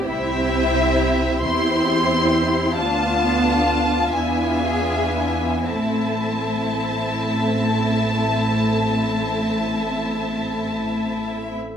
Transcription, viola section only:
X:1
M:12/8
L:1/8
Q:3/8=40
K:Am
V:1 name="Viola section"
[CE]3 [CE]3 [B,D]3 [B,D]3 | [A,C]12 |]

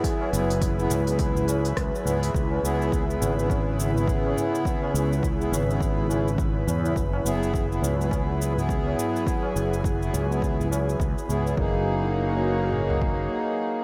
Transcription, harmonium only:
X:1
M:4/4
L:1/16
Q:"Swing 16ths" 1/4=104
K:F#mix
V:1 name="Harmonium"
[B,EG]2 [B,EG] z2 [B,EG]2 [B,EG]3 z4 [B,EG]2 | z2 [B,EG]3 [B,EG]2 [B,EG]4 [B,EG]4- [B,EG]- | [B,EG]2 [B,EG] z2 [B,EG]2 [B,EG]3 [B,EG] z4 [B,EG] | z2 [B,EG]3 [B,EG]2 [B,EG]4 [B,EG]4- [B,EG]- |
[B,EG]2 [B,EG] z2 [B,EG]2 [B,EG]3 z4 [B,EG]2 | [A,DG]16 |]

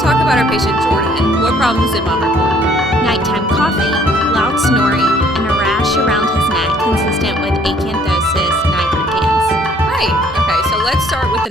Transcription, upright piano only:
X:1
M:4/4
L:1/8
Q:"Swing" 1/4=209
K:G
V:1 name="Upright piano"
[C,,C,] G, C E G E G E | [A,,,A,,] E, C E A E A E | [D,,,D,,] A,, D, F, A, F, A, F, | [G,,,G,,] D, A, D G D G D |
[C,,C,] G, E G c G c G | [D,,D,] A, F A d A d A | [G,,,G,,] D, B, D G D G D | z8 |
z8 | z8 |]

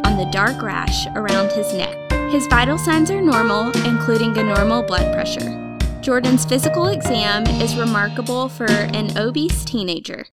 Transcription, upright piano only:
X:1
M:6/8
L:1/8
Q:3/8=49
K:Eblyd
V:1 name="Upright piano"
z6 | z6 | z4 e f | z6 |]
V:2 name="Upright piano" clef=bass
[D,,B,D] D,2 B,2 D | E,, B,,2 E,2 G, | B,,, B,,2 E,2 G, | [E,G,B,] z2 [E,G,B,] z2 |]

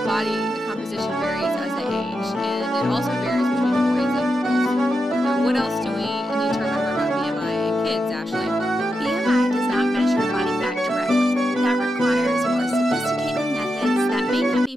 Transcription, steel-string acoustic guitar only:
X:1
M:2/4
L:1/8
Q:"Swing" 1/4=130
K:Amix
V:1 name="Steel-string acoustic guitar"
[A,,E,A,CE]2 [E,A,CE] [E,A,CE] | [D,,A,,F,A,DE]2 [F,A,DE]2 | [A,,F,A,CE]2 [F,A,CE]2 | [B,,F,A,B,D]2 [F,A,B,D] [F,A,B,D] |
[D,,A,,F,A,B,D]2 [F,A,B,D] [F,A,B,D] | [G,B,DG]2 [G,B,DG] [G,B,DG] | [A,,E,A,CE]2 [E,A,CE]2 | [D,,A,,D,A,DF]2 [D,A,DF]2 |
[A,,E,A,CE]2 [A,CE] [E,A,CE] | [A,,E,A,CE]2 [E,A,CE] [E,A,CE] | [G,B,DG]2 [G,B,DG] [G,B,DG] | [D,,A,,F,A,DF]2 [F,A,DF] [F,A,DF] |
[G,B,DG]2 [G,B,DG]2 | [A,,E,B,CE]2 [E,B,CE] [E,B,CE] | [A,,D,A,DF]2 [D,A,DF] [D,A,DF] | [G,B,DG]2 [G,B,DG] [G,B,DG] |]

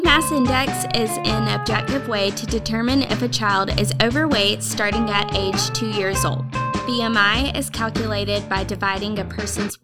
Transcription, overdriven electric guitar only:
X:1
M:4/4
L:1/8
Q:"Swing" 1/4=99
K:Ador
V:1 name="Overdriven electric guitar" clef=bass
[D,A,] [D,A,] [D,B,] [D,A,] [D,A,] [D,A,] [D,A,] [D,A,] | [D,A,] [D,A,] [D,B,] [D,A,] [D,A,] [D,A,] [D,A,] [D,A,] | [D,A,] [D,A,] [D,B,] [D,A,] [D,A,] [D,A,] [D,A,] [D,A,] | [D,A,] [D,A,] [D,B,] [D,A,] [A,,E,] [A,,E,] [A,,E,] [A,,E,] |]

